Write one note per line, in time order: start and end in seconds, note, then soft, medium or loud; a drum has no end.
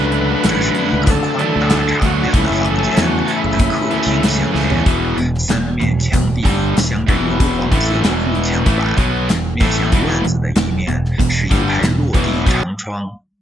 0.00 0.34 C#2 medium
0.00 0.29 D3 medium
0.00 0.11 F#3 loud
0.00 0.29 F#3 medium
0.00 0.13 A3 medium
0.00 0.29 A3 medium
0.00 0.12 D4 loud
0.00 0.27 D4 medium
0.00 1.11 B4 loud
0.12 0.42 D3 medium
0.12 0.42 F#3 medium
0.12 0.44 A3 medium
0.12 0.43 D4 medium
0.12 closed hi-hat medium
0.28 0.44 F#3 medium
0.28 0.46 A3 medium
0.28 0.46 D4 medium
0.44 0.69 A1 medium
0.44 0.75 D3 medium
0.44 0.76 F#3 medium
0.44 0.78 A3 medium
0.44 0.78 D4 loud
0.44 snare loud
0.44 closed hi-hat loud
0.75 1.24 D3 medium
0.75 0.92 F#3 medium
0.75 0.92 A3 medium
0.75 closed hi-hat medium
0.79 0.92 D4 medium
0.93 1.16 C#2 medium
0.93 muted overdriven electric guitar stroke soft
1.05 1.36 D3 medium
1.05 1.37 F#3 medium
1.05 1.37 A3 loud
1.05 1.38 D4 medium
1.05 kick loud
1.05 closed hi-hat loud
1.10 1.99 A4 medium
1.39 1.67 D3 medium
1.39 1.69 F#3 medium
1.39 1.69 A3 medium
1.39 1.70 D4 medium
1.39 closed hi-hat medium
1.56 1.91 D2 medium
1.69 2.00 D3 medium
1.69 1.84 F#3 medium
1.69 1.85 A3 loud
1.69 1.83 D4 loud
1.69 snare loud
1.69 closed hi-hat medium
1.85 muted overdriven electric guitar stroke soft
2.01 2.26 D2 medium
2.01 2.31 D3 medium
2.01 2.18 F#3 medium
2.01 2.17 A3 medium
2.01 2.15 D4 medium
2.01 kick medium
2.01 closed hi-hat medium
2.05 2.33 F#4 medium
2.16 2.33 F#3 medium
2.16 2.32 A3 medium
2.16 2.31 D4 medium
2.32 2.46 C#2 medium
2.32 4.84 A2 medium
2.32 2.81 C#3 medium
2.32 2.50 E3 medium
2.32 2.49 A3 medium
2.32 2.48 C#4 medium
2.32 kick loud
2.32 closed hi-hat medium
2.37 2.68 E4 medium
2.49 2.86 F#1 medium
2.49 2.81 E3 medium
2.49 2.80 A3 medium
2.49 2.78 C#4 medium
2.63 2.93 C#3 medium
2.63 2.94 E3 medium
2.63 2.94 A3 medium
2.63 2.95 C#4 medium
2.63 closed hi-hat medium
2.71 3.01 A4 medium
2.79 2.94 E3 medium
2.79 2.95 A3 medium
2.79 2.96 C#4 medium
2.95 3.21 E2 medium
2.95 3.26 C#3 medium
2.95 3.28 E3 medium
2.95 3.28 A3 medium
2.95 3.29 C#4 loud
2.95 snare loud
2.95 closed hi-hat medium
3.02 3.32 F#4 medium
3.28 3.76 C#3 medium
3.28 3.43 E3 medium
3.28 3.44 A3 medium
3.28 3.43 C#4 medium
3.28 closed hi-hat medium
3.36 4.23 E4 medium
3.44 3.68 F#1 medium
3.44 muted overdriven electric guitar stroke soft
3.57 3.88 C#3 medium
3.57 3.89 E3 loud
3.57 3.89 A3 medium
3.57 3.89 C#4 loud
3.57 kick loud
3.57 closed hi-hat medium
3.91 4.20 C#3 medium
3.91 4.22 E3 medium
3.91 4.23 A3 medium
3.91 4.23 C#4 medium
3.91 closed hi-hat medium
4.06 4.43 C#2 medium
4.21 4.51 C#3 medium
4.21 4.38 E3 medium
4.21 4.38 A3 loud
4.21 4.37 C#4 loud
4.21 snare loud
4.21 closed hi-hat medium
4.38 muted overdriven electric guitar stroke soft
4.52 4.69 C#2 medium
4.52 4.83 C#3 medium
4.52 4.70 E3 medium
4.52 4.68 A3 medium
4.52 4.67 C#4 medium
4.52 snare medium
4.69 4.85 E2 medium
4.69 4.84 E3 medium
4.69 4.84 A3 medium
4.69 4.84 C#4 medium
4.69 floor tom medium
4.84 5.16 E1 medium
4.84 5.16 E2 medium
4.84 5.17 B2 loud
4.84 5.17 E3 loud
4.84 kick loud
4.84 closed hi-hat medium
5.17 5.47 E1 medium
5.17 5.43 E2 medium
5.17 5.44 B2 medium
5.17 closed hi-hat medium
5.35 snare soft
5.49 5.79 E1 medium
5.49 5.75 E2 medium
5.49 5.75 B2 medium
5.49 snare loud
5.49 closed hi-hat loud
5.80 6.11 E1 medium
5.80 6.06 E2 medium
5.80 6.07 B2 medium
5.80 closed hi-hat medium
5.99 snare soft
6.12 6.43 E1 medium
6.12 6.38 E2 medium
6.12 6.38 B2 medium
6.12 kick medium
6.12 closed hi-hat loud
6.43 6.74 G1 medium
6.43 6.75 G2 medium
6.43 6.75 D3 medium
6.43 6.75 G3 medium
6.43 kick medium
6.43 closed hi-hat medium
6.75 7.06 E1 medium
6.75 7.01 E2 medium
6.75 7.01 B2 medium
6.75 snare loud
6.75 closed hi-hat medium
7.07 7.68 E1 medium
7.07 7.70 E2 medium
7.07 7.70 B2 loud
7.07 7.70 E3 medium
7.07 kick loud
7.07 closed hi-hat medium
7.40 kick loud
7.40 closed hi-hat medium
7.71 8.01 A1 medium
7.71 8.01 A2 medium
7.71 8.01 E3 medium
7.71 8.02 A3 loud
7.71 kick loud
7.71 closed hi-hat medium
7.89 snare soft
8.01 8.62 E1 medium
8.01 8.64 E2 medium
8.01 8.65 B2 medium
8.01 8.65 E3 loud
8.01 snare loud
8.01 closed hi-hat medium
8.06 8.66 B2 medium
8.35 closed hi-hat medium
8.52 snare soft
8.65 8.96 A1 medium
8.65 8.96 A2 medium
8.65 8.96 E3 medium
8.65 8.97 A3 loud
8.65 kick loud
8.65 closed hi-hat medium
8.97 9.27 B1 loud
8.97 9.28 B2 medium
8.97 9.28 F#3 medium
8.97 9.29 B3 medium
8.97 kick loud
8.97 closed hi-hat medium
9.29 9.60 E1 medium
9.29 9.55 E2 medium
9.29 9.55 B2 medium
9.29 snare loud
9.29 closed hi-hat medium
9.60 9.91 A1 medium
9.60 9.92 A2 medium
9.60 9.92 E3 loud
9.60 9.92 A3 loud
9.60 kick loud
9.60 closed hi-hat medium
9.77 snare soft
9.92 10.22 E1 medium
9.92 10.23 E2 medium
9.92 10.23 B2 medium
9.92 10.24 E3 medium
9.92 kick loud
9.92 closed hi-hat medium
10.24 10.54 E1 medium
10.24 10.50 E2 medium
10.24 10.50 B2 medium
10.24 closed hi-hat medium
10.56 10.86 E1 medium
10.56 10.81 E2 medium
10.56 10.81 B2 medium
10.56 snare loud
10.56 closed hi-hat medium
10.87 11.17 E1 medium
10.87 11.13 E2 medium
10.87 11.13 B2 medium
10.87 closed hi-hat medium
11.05 snare soft
11.18 11.49 E1 medium
11.18 11.44 E2 medium
11.18 11.45 B2 medium
11.18 kick medium
11.18 closed hi-hat loud
11.51 11.81 G1 medium
11.51 11.82 G2 medium
11.51 11.82 D3 medium
11.51 11.82 G3 loud
11.51 kick loud
11.51 closed hi-hat medium
11.81 12.12 E1 medium
11.81 12.08 E2 medium
11.81 12.09 B2 medium
11.81 snare loud
11.81 closed hi-hat medium
12.14 12.44 E1 medium
12.14 12.45 E2 medium
12.14 12.44 B2 loud
12.14 12.45 E3 loud
12.14 kick loud
12.14 closed hi-hat medium
12.32 snare soft
12.45 12.63 B1 medium
12.45 12.63 B2 medium
12.45 12.63 F#3 medium
12.45 12.63 B3 medium
12.45 kick loud
12.45 closed hi-hat medium